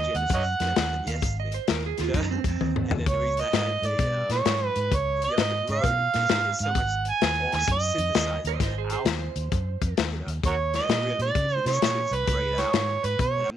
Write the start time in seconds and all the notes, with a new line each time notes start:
Already playing: D#5
0.15 D#2 F#5, closed hi-hat
0.29 F#2, kick, closed hi-hat
0.34 C#5 D#5 F#5
0.60 F2, snare, closed hi-hat
0.76 D#2, snare, closed hi-hat
1.07 D#2 F5, closed hi-hat
1.22 G#1, kick, closed hi-hat
1.40 D#5
1.52 C5, closed hi-hat
1.68 D#2 A#4, snare, closed hi-hat
1.86 G#4
1.97 D#2 F4, snare, closed hi-hat
2.14 F#2 D#4, kick, closed hi-hat
2.31 C4
2.44 F2, kick, closed hi-hat
2.49 C4
2.61 D#2, high tom
2.76 mid tom
2.90 D#2, floor tom
3.06 C#2 C#5, kick, closed hi-hat
3.37 D#5, closed hi-hat
3.53 G#2, snare, closed hi-hat
3.82 G#2, closed hi-hat
3.86 D5
3.99 B2, kick, closed hi-hat
4.29 A#2 C#5, snare, closed hi-hat
4.45 G#2, snare, closed hi-hat
4.67 B4
4.76 G#2, closed hi-hat
4.81 B4
4.91 C#2, kick, closed hi-hat
4.96 C#5
5.22 D#5, closed hi-hat
5.37 G#2, snare, closed hi-hat
5.67 G#2, closed hi-hat
5.73 F5
5.84 B2, kick, closed hi-hat
6.14 A#2, snare, closed hi-hat
6.29 G#2, snare, closed hi-hat
6.59 G#2, closed hi-hat
6.63 F#5
6.75 G#1, kick, closed hi-hat
7.05 closed hi-hat
7.10 G#5
7.21 D#2, snare, closed hi-hat
7.52 D#2 G#5, snare, closed hi-hat
7.67 F#2, kick, closed hi-hat
7.72 D#5
7.98 F2, closed hi-hat
8.15 D#2, snare, closed hi-hat
8.44 D#2 C5, closed hi-hat
8.49 D#5
8.60 G#1 C5 D#5, kick, snare, closed hi-hat
8.78 G#4 C5
8.90 G#4 C5, closed hi-hat
9.05 D#2 C5, snare, closed hi-hat
9.36 D#2, closed hi-hat
9.52 F#2, kick, closed hi-hat
9.82 F2, kick, closed hi-hat
9.97 D#2, snare, closed hi-hat
10.27 D#2, closed hi-hat
10.44 D#2 F#4 A#4 C#5, kick, closed hi-hat
10.74 D#5, snare, closed hi-hat
10.89 A#2, snare, closed hi-hat
11.19 A#2 D5, closed hi-hat
11.35 C#3, kick, closed hi-hat
11.66 C3 C#5, snare, closed hi-hat
11.82 A#2, snare, closed hi-hat
12.11 C2 B4, closed hi-hat
12.28 C#2, kick, closed hi-hat
12.58 C#5, snare, closed hi-hat
12.73 G#2, snare, closed hi-hat
13.04 G#2 B4, closed hi-hat
13.19 B2 C#5, kick, closed hi-hat